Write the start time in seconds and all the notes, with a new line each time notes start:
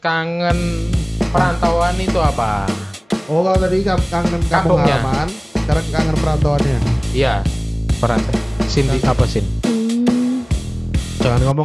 0.50 A1, kick, open hi-hat
0.93 kick, open hi-hat
1.21 snare
1.37 snare, open hi-hat
1.64 snare
1.81 open hi-hat
2.07 A1, snare
2.24 E1, kick, open hi-hat
2.68 snare, open hi-hat
2.94 closed hi-hat
3.10 snare, open hi-hat
3.54 E1, kick, open hi-hat
3.98 kick, open hi-hat
4.25 snare
4.42 kick, open hi-hat
4.85 snare, open hi-hat
5.12 snare
5.28 open hi-hat
5.54 A1, snare
5.72 kick, open hi-hat
5.99 snare
6.16 B1, snare, open hi-hat
6.42 kick
6.59 snare, open hi-hat
6.85 snare
7.02 A1, open hi-hat
7.45 A1, kick, open hi-hat
7.89 kick, open hi-hat
8.17 snare
8.33 snare, open hi-hat
8.60 snare
8.77 open hi-hat
9.03 A1, snare
9.19 A1, kick, open hi-hat
9.63 snare, open hi-hat
9.89 closed hi-hat
10.07 snare, open hi-hat
10.51 E1, kick, open hi-hat
10.94 kick, open hi-hat
11.20 snare
11.37 kick, open hi-hat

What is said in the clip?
kangen perantauan itu apa? oh kalau tadi kangen kampung Kampungnya. halaman, sekarang kangen perantauannya. Iya, perantau. Cindy Kangen. apa sin? Hmm. Jangan ngomong